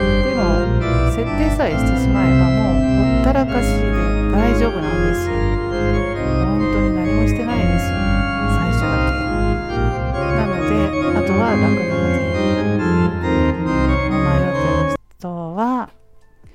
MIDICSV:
0, 0, Header, 1, 2, 480
1, 0, Start_track
1, 0, Tempo, 888889
1, 1159, Time_signature, 6, 3, 24, 8
1, 4043, Tempo, 881057
1, 8113, End_track
2, 0, Start_track
2, 0, Title_t, "Pipe organ"
2, 0, Program_c, 0, 19
2, 0, Note_on_c, 0, 31, 85
2, 0, Note_on_c, 0, 43, 85
2, 0, Note_on_c, 0, 67, 68
2, 0, Note_on_c, 0, 72, 75
2, 110, Note_off_c, 0, 31, 0
2, 110, Note_off_c, 0, 43, 0
2, 110, Note_off_c, 0, 67, 0
2, 197, Note_on_c, 0, 44, 80
2, 198, Note_on_c, 0, 32, 76
2, 198, Note_on_c, 0, 65, 67
2, 301, Note_off_c, 0, 44, 0
2, 302, Note_off_c, 0, 32, 0
2, 317, Note_on_c, 0, 34, 77
2, 318, Note_on_c, 0, 46, 76
2, 340, Note_off_c, 0, 72, 0
2, 347, Note_off_c, 0, 65, 0
2, 421, Note_off_c, 0, 34, 0
2, 422, Note_off_c, 0, 46, 0
2, 436, Note_on_c, 0, 47, 77
2, 437, Note_on_c, 0, 35, 79
2, 437, Note_on_c, 0, 64, 64
2, 437, Note_on_c, 0, 74, 60
2, 586, Note_off_c, 0, 35, 0
2, 586, Note_off_c, 0, 47, 0
2, 586, Note_off_c, 0, 74, 0
2, 587, Note_off_c, 0, 64, 0
2, 676, Note_on_c, 0, 43, 71
2, 677, Note_on_c, 0, 31, 70
2, 677, Note_on_c, 0, 62, 61
2, 677, Note_on_c, 0, 76, 59
2, 826, Note_off_c, 0, 31, 0
2, 826, Note_off_c, 0, 43, 0
2, 826, Note_off_c, 0, 62, 0
2, 826, Note_off_c, 0, 76, 0
2, 916, Note_on_c, 0, 60, 65
2, 917, Note_on_c, 0, 33, 77
2, 917, Note_on_c, 0, 45, 76
2, 917, Note_on_c, 0, 77, 64
2, 1021, Note_off_c, 0, 33, 0
2, 1021, Note_off_c, 0, 45, 0
2, 1038, Note_on_c, 0, 35, 73
2, 1038, Note_on_c, 0, 47, 71
2, 1066, Note_off_c, 0, 77, 0
2, 1142, Note_off_c, 0, 35, 0
2, 1142, Note_off_c, 0, 47, 0
2, 1158, Note_on_c, 0, 36, 77
2, 1158, Note_on_c, 0, 76, 66
2, 1159, Note_on_c, 0, 48, 79
2, 1307, Note_off_c, 0, 36, 0
2, 1307, Note_off_c, 0, 48, 0
2, 1400, Note_on_c, 0, 31, 73
2, 1400, Note_on_c, 0, 43, 69
2, 1503, Note_off_c, 0, 31, 0
2, 1503, Note_off_c, 0, 43, 0
2, 1519, Note_on_c, 0, 36, 69
2, 1519, Note_on_c, 0, 48, 71
2, 1622, Note_off_c, 0, 48, 0
2, 1623, Note_off_c, 0, 36, 0
2, 1637, Note_on_c, 0, 46, 71
2, 1639, Note_on_c, 0, 34, 75
2, 1744, Note_off_c, 0, 60, 0
2, 1778, Note_off_c, 0, 76, 0
2, 1787, Note_off_c, 0, 46, 0
2, 1788, Note_off_c, 0, 34, 0
2, 1879, Note_on_c, 0, 32, 66
2, 1879, Note_on_c, 0, 61, 54
2, 1879, Note_on_c, 0, 77, 61
2, 1880, Note_on_c, 0, 44, 63
2, 2028, Note_off_c, 0, 77, 0
2, 2119, Note_on_c, 0, 75, 50
2, 2190, Note_off_c, 0, 61, 0
2, 2239, Note_on_c, 0, 63, 51
2, 2269, Note_off_c, 0, 75, 0
2, 2344, Note_off_c, 0, 63, 0
2, 2360, Note_on_c, 0, 73, 53
2, 2361, Note_on_c, 0, 65, 53
2, 2465, Note_off_c, 0, 65, 0
2, 2481, Note_on_c, 0, 67, 53
2, 2502, Note_off_c, 0, 32, 0
2, 2502, Note_off_c, 0, 44, 0
2, 2510, Note_off_c, 0, 73, 0
2, 2585, Note_off_c, 0, 67, 0
2, 2598, Note_on_c, 0, 29, 48
2, 2598, Note_on_c, 0, 68, 63
2, 2599, Note_on_c, 0, 41, 52
2, 2599, Note_on_c, 0, 65, 57
2, 2749, Note_off_c, 0, 29, 0
2, 2749, Note_off_c, 0, 68, 0
2, 2750, Note_off_c, 0, 41, 0
2, 2841, Note_on_c, 0, 31, 52
2, 2841, Note_on_c, 0, 43, 50
2, 2841, Note_on_c, 0, 70, 57
2, 2991, Note_off_c, 0, 31, 0
2, 2991, Note_off_c, 0, 43, 0
2, 2991, Note_off_c, 0, 70, 0
2, 3081, Note_on_c, 0, 72, 60
2, 3082, Note_on_c, 0, 32, 49
2, 3082, Note_on_c, 0, 44, 50
2, 3186, Note_off_c, 0, 72, 0
2, 3202, Note_on_c, 0, 73, 57
2, 3221, Note_off_c, 0, 65, 0
2, 3231, Note_off_c, 0, 32, 0
2, 3231, Note_off_c, 0, 44, 0
2, 3306, Note_off_c, 0, 73, 0
2, 3320, Note_on_c, 0, 36, 50
2, 3320, Note_on_c, 0, 48, 53
2, 3320, Note_on_c, 0, 63, 49
2, 3320, Note_on_c, 0, 75, 63
2, 3470, Note_off_c, 0, 36, 0
2, 3470, Note_off_c, 0, 48, 0
2, 3470, Note_off_c, 0, 75, 0
2, 3560, Note_on_c, 0, 31, 46
2, 3560, Note_on_c, 0, 43, 52
2, 3560, Note_on_c, 0, 72, 55
2, 3710, Note_off_c, 0, 31, 0
2, 3710, Note_off_c, 0, 43, 0
2, 3710, Note_off_c, 0, 72, 0
2, 3799, Note_on_c, 0, 32, 54
2, 3801, Note_on_c, 0, 44, 57
2, 3801, Note_on_c, 0, 73, 60
2, 3906, Note_off_c, 0, 73, 0
2, 3923, Note_on_c, 0, 75, 63
2, 3941, Note_off_c, 0, 63, 0
2, 3950, Note_off_c, 0, 32, 0
2, 3951, Note_off_c, 0, 44, 0
2, 4027, Note_off_c, 0, 75, 0
2, 4039, Note_on_c, 0, 29, 60
2, 4039, Note_on_c, 0, 41, 65
2, 4040, Note_on_c, 0, 61, 58
2, 4040, Note_on_c, 0, 77, 59
2, 4190, Note_off_c, 0, 29, 0
2, 4190, Note_off_c, 0, 41, 0
2, 4283, Note_on_c, 0, 31, 61
2, 4283, Note_on_c, 0, 43, 66
2, 4433, Note_off_c, 0, 31, 0
2, 4433, Note_off_c, 0, 43, 0
2, 4522, Note_on_c, 0, 32, 65
2, 4523, Note_on_c, 0, 44, 62
2, 4627, Note_off_c, 0, 32, 0
2, 4628, Note_off_c, 0, 44, 0
2, 4642, Note_on_c, 0, 34, 62
2, 4644, Note_on_c, 0, 46, 64
2, 4663, Note_off_c, 0, 61, 0
2, 4747, Note_off_c, 0, 34, 0
2, 4748, Note_off_c, 0, 46, 0
2, 4763, Note_on_c, 0, 36, 58
2, 4763, Note_on_c, 0, 48, 67
2, 4763, Note_on_c, 0, 63, 55
2, 4912, Note_off_c, 0, 63, 0
2, 4913, Note_off_c, 0, 36, 0
2, 4913, Note_off_c, 0, 48, 0
2, 5003, Note_on_c, 0, 32, 59
2, 5003, Note_on_c, 0, 44, 62
2, 5004, Note_on_c, 0, 65, 56
2, 5152, Note_off_c, 0, 32, 0
2, 5152, Note_off_c, 0, 44, 0
2, 5153, Note_off_c, 0, 65, 0
2, 5242, Note_on_c, 0, 46, 67
2, 5243, Note_on_c, 0, 34, 66
2, 5243, Note_on_c, 0, 67, 59
2, 5280, Note_off_c, 0, 77, 0
2, 5346, Note_off_c, 0, 46, 0
2, 5347, Note_off_c, 0, 34, 0
2, 5362, Note_on_c, 0, 48, 66
2, 5363, Note_on_c, 0, 36, 64
2, 5392, Note_off_c, 0, 67, 0
2, 5466, Note_off_c, 0, 36, 0
2, 5466, Note_off_c, 0, 48, 0
2, 5484, Note_on_c, 0, 37, 73
2, 5484, Note_on_c, 0, 49, 73
2, 5484, Note_on_c, 0, 65, 66
2, 5484, Note_on_c, 0, 73, 55
2, 5527, Note_on_c, 0, 75, 52
2, 5528, Note_off_c, 0, 73, 0
2, 5570, Note_off_c, 0, 75, 0
2, 5570, Note_on_c, 0, 73, 55
2, 5612, Note_on_c, 0, 75, 52
2, 5614, Note_off_c, 0, 73, 0
2, 5632, Note_off_c, 0, 49, 0
2, 5633, Note_off_c, 0, 37, 0
2, 5633, Note_off_c, 0, 65, 0
2, 5655, Note_on_c, 0, 73, 54
2, 5657, Note_off_c, 0, 75, 0
2, 5698, Note_on_c, 0, 75, 53
2, 5700, Note_off_c, 0, 73, 0
2, 5722, Note_on_c, 0, 39, 75
2, 5722, Note_on_c, 0, 51, 75
2, 5723, Note_on_c, 0, 63, 65
2, 5741, Note_on_c, 0, 73, 60
2, 5743, Note_off_c, 0, 75, 0
2, 5786, Note_off_c, 0, 73, 0
2, 5786, Note_on_c, 0, 75, 62
2, 5828, Note_on_c, 0, 73, 57
2, 5831, Note_off_c, 0, 75, 0
2, 5872, Note_off_c, 0, 39, 0
2, 5872, Note_off_c, 0, 51, 0
2, 5872, Note_off_c, 0, 63, 0
2, 5873, Note_on_c, 0, 75, 52
2, 5874, Note_off_c, 0, 73, 0
2, 5916, Note_on_c, 0, 73, 53
2, 5918, Note_off_c, 0, 75, 0
2, 5959, Note_on_c, 0, 75, 51
2, 5960, Note_on_c, 0, 53, 77
2, 5961, Note_off_c, 0, 73, 0
2, 5961, Note_on_c, 0, 41, 75
2, 5961, Note_on_c, 0, 61, 64
2, 6002, Note_on_c, 0, 73, 69
2, 6005, Note_off_c, 0, 75, 0
2, 6065, Note_off_c, 0, 53, 0
2, 6066, Note_off_c, 0, 41, 0
2, 6081, Note_on_c, 0, 43, 71
2, 6081, Note_on_c, 0, 55, 66
2, 6111, Note_off_c, 0, 61, 0
2, 6175, Note_off_c, 0, 73, 0
2, 6186, Note_off_c, 0, 55, 0
2, 6187, Note_off_c, 0, 43, 0
2, 6204, Note_on_c, 0, 44, 69
2, 6204, Note_on_c, 0, 56, 66
2, 6204, Note_on_c, 0, 60, 58
2, 6204, Note_on_c, 0, 72, 59
2, 6354, Note_off_c, 0, 44, 0
2, 6354, Note_off_c, 0, 56, 0
2, 6354, Note_off_c, 0, 60, 0
2, 6445, Note_on_c, 0, 41, 67
2, 6445, Note_on_c, 0, 53, 72
2, 6445, Note_on_c, 0, 61, 62
2, 6595, Note_off_c, 0, 41, 0
2, 6595, Note_off_c, 0, 53, 0
2, 6595, Note_off_c, 0, 61, 0
2, 6685, Note_on_c, 0, 43, 73
2, 6686, Note_on_c, 0, 55, 67
2, 6686, Note_on_c, 0, 63, 61
2, 6790, Note_off_c, 0, 43, 0
2, 6790, Note_off_c, 0, 55, 0
2, 6806, Note_on_c, 0, 44, 71
2, 6807, Note_on_c, 0, 56, 69
2, 6826, Note_off_c, 0, 72, 0
2, 6836, Note_off_c, 0, 63, 0
2, 6910, Note_off_c, 0, 44, 0
2, 6911, Note_off_c, 0, 56, 0
2, 6928, Note_on_c, 0, 53, 67
2, 6929, Note_on_c, 0, 41, 64
2, 6929, Note_on_c, 0, 65, 67
2, 6929, Note_on_c, 0, 69, 75
2, 7077, Note_off_c, 0, 41, 0
2, 7077, Note_off_c, 0, 53, 0
2, 7077, Note_off_c, 0, 69, 0
2, 7078, Note_off_c, 0, 65, 0
2, 7167, Note_on_c, 0, 39, 67
2, 7168, Note_on_c, 0, 60, 67
2, 7169, Note_on_c, 0, 51, 69
2, 7169, Note_on_c, 0, 70, 76
2, 7316, Note_off_c, 0, 39, 0
2, 7317, Note_off_c, 0, 51, 0
2, 7317, Note_off_c, 0, 60, 0
2, 7317, Note_off_c, 0, 70, 0
2, 7406, Note_on_c, 0, 36, 66
2, 7406, Note_on_c, 0, 63, 62
2, 7406, Note_on_c, 0, 72, 71
2, 7407, Note_on_c, 0, 48, 70
2, 7510, Note_off_c, 0, 72, 0
2, 7525, Note_on_c, 0, 73, 74
2, 7555, Note_off_c, 0, 36, 0
2, 7555, Note_off_c, 0, 48, 0
2, 7555, Note_off_c, 0, 63, 0
2, 7629, Note_off_c, 0, 73, 0
2, 7647, Note_on_c, 0, 75, 67
2, 7648, Note_on_c, 0, 37, 61
2, 7648, Note_on_c, 0, 49, 62
2, 7649, Note_on_c, 0, 61, 60
2, 7796, Note_off_c, 0, 37, 0
2, 7796, Note_off_c, 0, 49, 0
2, 7796, Note_off_c, 0, 75, 0
2, 7883, Note_on_c, 0, 39, 61
2, 7883, Note_on_c, 0, 72, 67
2, 7884, Note_on_c, 0, 51, 64
2, 8033, Note_off_c, 0, 39, 0
2, 8033, Note_off_c, 0, 51, 0
2, 8033, Note_off_c, 0, 72, 0
2, 8113, Note_off_c, 0, 61, 0
2, 8113, End_track
0, 0, End_of_file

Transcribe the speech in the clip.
でも設定さえしてしまえばもうほったらかしで大丈夫なんですよ。本当に何もしてないです。最初だけ。なのであとは楽なので。うん。まあ、迷ってる人は